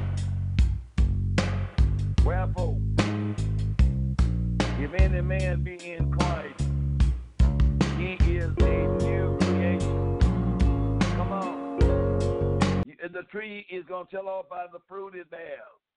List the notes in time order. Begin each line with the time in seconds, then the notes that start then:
Already playing: F#1
0.17 closed hi-hat
0.59 kick, closed hi-hat
0.98 F#1, kick, closed hi-hat
1.38 snare, closed hi-hat
1.78 G1, kick, closed hi-hat
1.99 closed hi-hat
2.18 G#1, kick, closed hi-hat
2.57 G#1, closed hi-hat
2.98 G#2, snare, closed hi-hat
3.38 G#1, closed hi-hat
3.58 closed hi-hat
3.79 C2, kick, closed hi-hat
4.18 A#1, kick, closed hi-hat
4.60 snare, closed hi-hat
4.99 C#2, kick, snare, closed hi-hat
5.39 closed hi-hat
5.79 closed hi-hat
6.00 C#2
6.19 snare, closed hi-hat
6.58 C#2, closed hi-hat
7.00 kick, closed hi-hat
7.39 C#2, kick, closed hi-hat
7.60 kick
7.81 snare, closed hi-hat
8.20 F1, kick, snare, closed hi-hat
8.41 closed hi-hat
8.57 F#1 F#3 A#3 C#4 F4 G#4 A#4, kick, closed hi-hat
8.62 F4 C#5
8.99 F#1 A#3 C#4 F4, closed hi-hat
9.39 F#2 F#3 A#3 C#4 F4, snare, closed hi-hat
9.80 F#1 A#3 C#4 F4, closed hi-hat
10.20 A#1 F#3 A#3 C#4 F4, kick, closed hi-hat
10.59 G#1 C#4 F4, kick, closed hi-hat
10.64 A#3
11.00 F#3 A#3 C#4 F4, snare, closed hi-hat
11.41 A#3 C#4 F4, closed hi-hat
11.78 F#1 F#3 F4 G#4 A#4, kick, closed hi-hat
11.82 A#3 C#4 F4 C5
11.89 C#5
12.20 A#3 C#4 F4, closed hi-hat
12.41 F#1
12.60 F#3 A#3 C#4 F4, snare, closed hi-hat